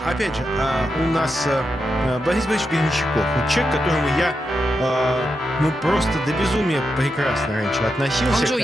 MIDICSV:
0, 0, Header, 1, 2, 480
1, 0, Start_track
1, 0, Tempo, 900901
1, 1426, Time_signature, 3, 2, 24, 8
1, 4558, End_track
2, 0, Start_track
2, 0, Title_t, "Pipe organ"
2, 0, Program_c, 0, 19
2, 0, Note_on_c, 0, 35, 62
2, 0, Note_on_c, 0, 47, 68
2, 88, Note_off_c, 0, 35, 0
2, 88, Note_off_c, 0, 47, 0
2, 104, Note_on_c, 0, 33, 61
2, 105, Note_on_c, 0, 45, 63
2, 209, Note_off_c, 0, 33, 0
2, 209, Note_off_c, 0, 45, 0
2, 226, Note_on_c, 0, 43, 60
2, 226, Note_on_c, 0, 67, 76
2, 227, Note_on_c, 0, 31, 62
2, 329, Note_off_c, 0, 43, 0
2, 330, Note_off_c, 0, 31, 0
2, 330, Note_off_c, 0, 67, 0
2, 347, Note_on_c, 0, 45, 63
2, 348, Note_on_c, 0, 33, 63
2, 348, Note_on_c, 0, 66, 69
2, 450, Note_off_c, 0, 33, 0
2, 450, Note_off_c, 0, 45, 0
2, 450, Note_off_c, 0, 66, 0
2, 463, Note_on_c, 0, 35, 64
2, 463, Note_on_c, 0, 47, 64
2, 464, Note_on_c, 0, 64, 80
2, 567, Note_off_c, 0, 35, 0
2, 567, Note_off_c, 0, 47, 0
2, 582, Note_on_c, 0, 36, 65
2, 583, Note_on_c, 0, 48, 61
2, 613, Note_off_c, 0, 64, 0
2, 687, Note_off_c, 0, 36, 0
2, 687, Note_off_c, 0, 48, 0
2, 704, Note_on_c, 0, 50, 68
2, 704, Note_on_c, 0, 62, 80
2, 705, Note_on_c, 0, 38, 69
2, 808, Note_off_c, 0, 38, 0
2, 808, Note_off_c, 0, 50, 0
2, 825, Note_on_c, 0, 47, 66
2, 827, Note_on_c, 0, 35, 62
2, 853, Note_off_c, 0, 62, 0
2, 929, Note_off_c, 0, 35, 0
2, 929, Note_off_c, 0, 47, 0
2, 941, Note_on_c, 0, 33, 66
2, 942, Note_on_c, 0, 45, 67
2, 943, Note_on_c, 0, 60, 83
2, 1091, Note_off_c, 0, 33, 0
2, 1092, Note_off_c, 0, 45, 0
2, 1093, Note_off_c, 0, 60, 0
2, 1182, Note_on_c, 0, 35, 65
2, 1182, Note_on_c, 0, 69, 80
2, 1183, Note_on_c, 0, 47, 62
2, 1287, Note_off_c, 0, 35, 0
2, 1287, Note_off_c, 0, 47, 0
2, 1303, Note_on_c, 0, 36, 67
2, 1303, Note_on_c, 0, 48, 65
2, 1332, Note_off_c, 0, 69, 0
2, 1407, Note_off_c, 0, 36, 0
2, 1407, Note_off_c, 0, 48, 0
2, 1424, Note_on_c, 0, 38, 66
2, 1424, Note_on_c, 0, 66, 87
2, 1425, Note_on_c, 0, 50, 70
2, 1528, Note_off_c, 0, 66, 0
2, 1545, Note_on_c, 0, 64, 79
2, 1648, Note_off_c, 0, 64, 0
2, 1669, Note_on_c, 0, 62, 77
2, 1816, Note_off_c, 0, 62, 0
2, 1902, Note_on_c, 0, 60, 81
2, 2006, Note_off_c, 0, 60, 0
2, 2021, Note_on_c, 0, 64, 80
2, 2125, Note_off_c, 0, 64, 0
2, 2141, Note_on_c, 0, 66, 82
2, 2247, Note_off_c, 0, 38, 0
2, 2248, Note_off_c, 0, 50, 0
2, 2290, Note_off_c, 0, 66, 0
2, 2377, Note_on_c, 0, 35, 73
2, 2377, Note_on_c, 0, 47, 72
2, 2377, Note_on_c, 0, 67, 90
2, 2527, Note_off_c, 0, 35, 0
2, 2527, Note_off_c, 0, 47, 0
2, 2616, Note_on_c, 0, 48, 68
2, 2617, Note_on_c, 0, 36, 73
2, 2721, Note_off_c, 0, 48, 0
2, 2722, Note_off_c, 0, 36, 0
2, 2736, Note_on_c, 0, 38, 69
2, 2736, Note_on_c, 0, 50, 69
2, 2791, Note_off_c, 0, 67, 0
2, 2841, Note_off_c, 0, 38, 0
2, 2842, Note_off_c, 0, 50, 0
2, 2859, Note_on_c, 0, 36, 70
2, 2859, Note_on_c, 0, 48, 68
2, 2859, Note_on_c, 0, 64, 74
2, 2963, Note_off_c, 0, 64, 0
2, 2978, Note_on_c, 0, 62, 67
2, 3008, Note_off_c, 0, 48, 0
2, 3009, Note_off_c, 0, 36, 0
2, 3083, Note_off_c, 0, 62, 0
2, 3099, Note_on_c, 0, 72, 83
2, 3100, Note_on_c, 0, 60, 66
2, 3101, Note_on_c, 0, 33, 67
2, 3101, Note_on_c, 0, 45, 67
2, 3204, Note_off_c, 0, 60, 0
2, 3204, Note_off_c, 0, 72, 0
2, 3222, Note_on_c, 0, 62, 63
2, 3223, Note_on_c, 0, 71, 79
2, 3250, Note_off_c, 0, 33, 0
2, 3250, Note_off_c, 0, 45, 0
2, 3325, Note_off_c, 0, 62, 0
2, 3325, Note_off_c, 0, 71, 0
2, 3340, Note_on_c, 0, 47, 69
2, 3341, Note_on_c, 0, 64, 68
2, 3341, Note_on_c, 0, 69, 80
2, 3342, Note_on_c, 0, 35, 64
2, 3444, Note_off_c, 0, 64, 0
2, 3462, Note_on_c, 0, 65, 65
2, 3489, Note_off_c, 0, 47, 0
2, 3489, Note_off_c, 0, 69, 0
2, 3490, Note_off_c, 0, 35, 0
2, 3564, Note_off_c, 0, 65, 0
2, 3578, Note_on_c, 0, 48, 69
2, 3579, Note_on_c, 0, 36, 70
2, 3579, Note_on_c, 0, 67, 78
2, 3683, Note_off_c, 0, 67, 0
2, 3701, Note_on_c, 0, 64, 66
2, 3727, Note_off_c, 0, 48, 0
2, 3728, Note_off_c, 0, 36, 0
2, 3803, Note_off_c, 0, 64, 0
2, 3819, Note_on_c, 0, 38, 73
2, 3819, Note_on_c, 0, 50, 68
2, 3820, Note_on_c, 0, 62, 71
2, 3820, Note_on_c, 0, 65, 79
2, 3968, Note_off_c, 0, 38, 0
2, 3968, Note_off_c, 0, 50, 0
2, 3969, Note_off_c, 0, 62, 0
2, 3969, Note_off_c, 0, 65, 0
2, 4060, Note_on_c, 0, 74, 80
2, 4061, Note_on_c, 0, 36, 71
2, 4061, Note_on_c, 0, 48, 66
2, 4061, Note_on_c, 0, 64, 67
2, 4164, Note_off_c, 0, 64, 0
2, 4183, Note_on_c, 0, 65, 64
2, 4210, Note_off_c, 0, 36, 0
2, 4210, Note_off_c, 0, 48, 0
2, 4210, Note_off_c, 0, 74, 0
2, 4286, Note_off_c, 0, 65, 0
2, 4301, Note_on_c, 0, 35, 70
2, 4301, Note_on_c, 0, 47, 67
2, 4302, Note_on_c, 0, 67, 74
2, 4303, Note_on_c, 0, 71, 84
2, 4406, Note_off_c, 0, 71, 0
2, 4421, Note_on_c, 0, 69, 82
2, 4451, Note_off_c, 0, 35, 0
2, 4451, Note_off_c, 0, 47, 0
2, 4526, Note_off_c, 0, 69, 0
2, 4530, Note_off_c, 0, 67, 0
2, 4540, Note_on_c, 0, 38, 65
2, 4540, Note_on_c, 0, 50, 64
2, 4540, Note_on_c, 0, 67, 81
2, 4558, Note_off_c, 0, 38, 0
2, 4558, Note_off_c, 0, 50, 0
2, 4558, Note_off_c, 0, 67, 0
2, 4558, End_track
0, 0, End_of_file